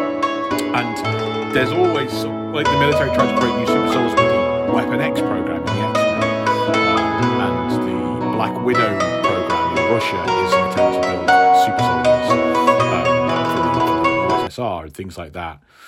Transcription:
0.00 0.40 D4 soft
0.00 0.40 E4 soft
0.00 0.41 G#4 soft
0.00 0.21 C#5 medium
0.23 0.48 C#5 medium
0.50 0.93 D4 soft
0.50 0.93 E4 soft
0.50 0.93 G#4 soft
0.50 0.78 B4 medium
0.77 1.02 G#4 medium
1.02 1.55 A2 medium
1.02 1.11 A4 medium
1.12 1.18 A4 soft
1.19 1.25 A4 soft
1.26 1.33 A4 soft
1.34 1.41 A4 soft
1.42 1.49 A4 soft
1.50 1.58 A4 soft
1.56 2.00 A3 soft
1.56 2.00 C#4 soft
1.56 2.00 E4 soft
1.60 1.65 A4 soft
1.66 1.74 A4 soft
1.75 1.83 A4 soft
1.84 1.91 A4 soft
1.95 2.01 A4 soft
2.11 2.54 A3 soft
2.11 2.54 C#4 soft
2.11 2.55 E4 soft
2.64 3.15 E2 medium
2.64 2.92 B4 medium
2.92 3.18 D#5 medium
3.15 3.57 G#3 soft
3.15 3.57 B3 soft
3.15 3.57 E4 soft
3.15 3.35 C#5 medium
3.37 3.41 C#5 medium
3.41 3.65 B4 medium
3.67 4.08 G#3 soft
3.67 4.08 B3 soft
3.67 4.08 E4 medium
3.67 3.94 A4 medium
3.92 4.18 G#4 medium
4.17 4.66 B2 medium
4.17 4.89 C#5 medium
4.68 5.07 B3 soft
4.68 5.08 C#4 soft
4.68 5.08 D#4 soft
5.16 5.56 B3 soft
5.16 5.57 C#4 soft
5.16 5.57 D#4 medium
5.66 6.15 A2 medium
5.66 5.91 B4 medium
5.95 6.16 D#5 loud
6.16 6.57 A3 soft
6.16 6.57 C#4 soft
6.16 6.58 E4 soft
6.21 6.45 C#5 medium
6.46 6.70 B4 medium
6.67 7.08 A3 soft
6.67 7.08 C#4 soft
6.67 7.08 E4 medium
6.74 6.95 A4 loud
6.97 7.21 G#4 medium
7.18 7.69 B2 medium
7.23 7.95 B4 medium
7.70 8.11 F#3 soft
7.70 8.12 B3 soft
7.70 8.12 D#4 medium
8.21 8.62 F#3 soft
8.21 8.63 B3 soft
8.21 8.63 D#4 soft
8.72 9.23 E3 medium
8.72 8.98 E5 medium
9.00 9.23 D#5 medium
9.23 9.64 E4 soft
9.23 9.65 F#4 soft
9.23 9.65 G#4 soft
9.23 9.48 C#5 medium
9.50 9.74 B4 medium
9.73 10.15 E4 soft
9.73 10.15 F#4 soft
9.73 10.16 G#4 medium
9.73 10.00 C#5 medium
10.01 10.27 B4 medium
10.25 10.74 F#3 medium
10.25 10.51 A#4 medium
10.52 10.59 C#5 medium
10.76 11.17 C#4 soft
10.76 11.17 F#4 soft
10.76 11.17 A#4 soft
10.76 11.01 D#5 medium
11.03 11.09 E5 medium
11.27 11.67 C#4 soft
11.27 11.67 F#4 soft
11.27 11.67 A#4 medium
11.27 11.63 F#5 medium
11.77 12.26 B2 medium
11.77 12.01 B4 medium
12.04 12.26 D#5 loud
12.27 12.68 B3 soft
12.27 12.68 E4 soft
12.27 12.68 G#4 soft
12.27 12.52 C#5 medium
12.55 12.65 B4 medium
12.67 12.79 C#5 medium
12.78 13.26 B2 medium
12.78 13.05 D#5 medium
13.05 13.27 C#5 medium
13.27 13.76 E3 medium
13.27 13.35 B4 medium
13.36 13.42 B4 medium
13.45 13.48 B4 medium
13.49 13.55 B4 medium
13.57 13.62 B4 medium
13.63 13.71 B4 soft
13.74 14.18 E4 soft
13.74 14.18 F#4 soft
13.74 14.18 G#4 soft
13.74 13.79 B4 medium
13.80 13.86 B4 medium
13.87 13.94 B4 medium
14.04 14.29 C#5 medium
14.28 14.47 E4 soft
14.28 14.47 F#4 soft
14.28 14.47 G#4 soft
14.28 14.47 B4 medium

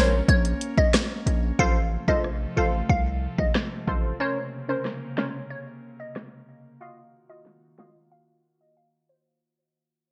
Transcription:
0.00 0.22 A#1 loud
0.00 1.57 A#3 medium
0.00 0.15 C#4 medium
0.00 1.57 C#4 medium
0.00 0.15 A#4 medium
0.00 0.15 C5 medium
0.00 0.23 C#5 medium
0.28 0.54 A#1 loud
0.28 0.42 C#5 medium
0.28 kick medium
0.28 closed hi-hat medium
0.45 closed hi-hat medium
0.61 closed hi-hat medium
0.78 0.92 D#5 medium
0.78 kick loud
0.94 cross-stick loud
0.94 snare loud
0.94 closed hi-hat medium
1.26 1.52 A#1 loud
1.26 closed hi-hat medium
1.59 1.97 A1 loud
1.59 6.77 C3 medium
1.59 4.17 F3 medium
1.59 4.17 A3 medium
1.59 1.78 F4 medium
1.59 1.78 A4 medium
1.59 1.78 C5 loud
1.59 1.87 F5 loud
1.59 kick loud
2.08 2.46 A#1 medium
2.08 2.27 F4 medium
2.08 2.27 A4 medium
2.08 2.27 C5 medium
2.08 2.36 D#5 medium
2.08 kick medium
2.24 cross-stick medium
2.56 2.82 A1 loud
2.56 2.76 F4 medium
2.56 2.76 A4 medium
2.56 2.76 C5 medium
2.56 2.85 F5 medium
2.89 3.28 C2 medium
2.89 3.03 F5 medium
2.89 kick medium
3.38 3.51 A1 medium
3.38 3.52 D#5 medium
3.38 kick medium
3.55 cross-stick loud
3.55 snare loud
3.87 4.13 A1 medium
3.87 4.17 F4 medium
3.87 4.17 A4 medium
3.87 4.18 C5 medium
3.87 kick medium
4.20 6.78 C#3 medium
4.20 9.38 A#3 medium
4.20 4.39 C#4 loud
4.20 4.39 A#4 medium
4.20 4.39 C5 loud
4.20 4.48 C#5 loud
4.69 4.88 C#4 medium
4.69 4.88 A#4 medium
4.69 4.96 C5 medium
4.69 4.88 C5 medium
4.85 cross-stick medium
4.85 snare medium
5.18 5.37 C#4 medium
5.18 5.37 A#4 medium
5.18 5.37 C5 medium
5.18 5.45 C#5 medium
5.18 snare loud
5.50 5.64 C#5 medium
6.00 6.13 D#5 medium
6.16 cross-stick loud
6.16 snare loud
6.81 9.39 D#3 medium
6.81 7.00 F4 medium
6.81 9.39 F4 medium
6.81 7.00 F#4 medium
6.81 9.39 F#4 medium
6.81 7.00 D#5 loud
6.81 7.08 F5 loud
7.29 7.49 F4 medium
7.29 7.49 F#4 medium
7.29 7.57 D#5 medium
7.29 7.49 D#5 medium
7.46 snare medium
7.78 7.98 F4 medium
7.78 7.98 F#4 medium
7.78 7.98 D#5 medium
7.78 8.06 F5 medium
7.78 snare loud
8.12 8.25 F5 medium
8.61 8.74 D#5 medium
8.77 8.90 F5 medium
9.09 9.23 C5 medium

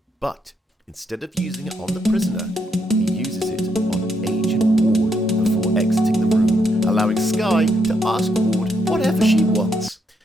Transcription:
1.37 1.47 F#3 medium
1.37 9.88 A3 medium
1.37 9.88 F#4 medium
1.37 6.80 C#5 medium
1.37 closed hi-hat medium
1.54 closed hi-hat medium
1.71 1.81 F#4 medium
1.71 closed hi-hat medium
1.88 2.03 F#3 medium
1.88 closed hi-hat medium
2.05 2.11 A3 medium
2.05 closed hi-hat medium
2.22 2.32 F#3 medium
2.22 closed hi-hat medium
2.39 closed hi-hat medium
2.56 2.66 F#4 medium
2.56 closed hi-hat medium
2.73 2.89 F#3 medium
2.73 closed hi-hat medium
2.90 2.96 A3 loud
2.90 closed hi-hat medium
3.07 3.18 F#3 medium
3.07 closed hi-hat medium
3.24 closed hi-hat medium
3.42 3.52 F#4 medium
3.42 closed hi-hat medium
3.59 3.74 F#3 medium
3.59 closed hi-hat medium
3.76 3.82 A3 loud
3.76 closed hi-hat medium
3.93 4.03 F#3 medium
3.93 closed hi-hat medium
4.10 closed hi-hat medium
4.27 4.37 F#4 medium
4.27 closed hi-hat medium
4.44 4.59 F#3 medium
4.44 closed hi-hat medium
4.61 4.67 A3 loud
4.61 closed hi-hat medium
4.78 4.88 F#3 medium
4.78 closed hi-hat medium
4.95 closed hi-hat medium
5.12 5.22 F#4 medium
5.12 closed hi-hat medium
5.29 5.44 F#3 medium
5.29 closed hi-hat medium
5.46 5.52 A3 loud
5.46 closed hi-hat medium
5.63 5.73 F#3 medium
5.63 closed hi-hat medium
5.80 closed hi-hat medium
5.97 6.07 F#4 medium
5.97 closed hi-hat medium
6.14 6.29 F#3 medium
6.14 closed hi-hat medium
6.31 6.37 A3 loud
6.31 closed hi-hat medium
6.48 6.58 F#3 medium
6.48 closed hi-hat medium
6.65 closed hi-hat medium
6.82 6.93 F#3 medium
6.82 9.88 A4 medium
6.82 closed hi-hat medium
7.00 closed hi-hat medium
7.16 7.27 F#4 medium
7.16 closed hi-hat medium
7.34 7.49 F#3 medium
7.34 closed hi-hat medium
7.51 7.57 A3 loud
7.51 closed hi-hat medium
7.68 7.78 F#3 medium
7.68 closed hi-hat medium
7.85 closed hi-hat medium
8.02 8.12 F#4 medium
8.02 closed hi-hat medium
8.19 8.34 F#3 medium
8.19 closed hi-hat medium
8.36 8.42 A3 loud
8.36 closed hi-hat medium
8.53 8.63 F#3 medium
8.53 closed hi-hat medium
8.70 closed hi-hat medium
8.87 8.97 F#4 medium
8.87 closed hi-hat medium
9.04 9.19 F#3 medium
9.04 closed hi-hat medium
9.21 9.27 A3 loud
9.21 closed hi-hat medium
9.38 9.48 F#3 medium
9.38 closed hi-hat medium
9.55 closed hi-hat medium
9.72 9.82 F#4 medium
9.72 closed hi-hat medium

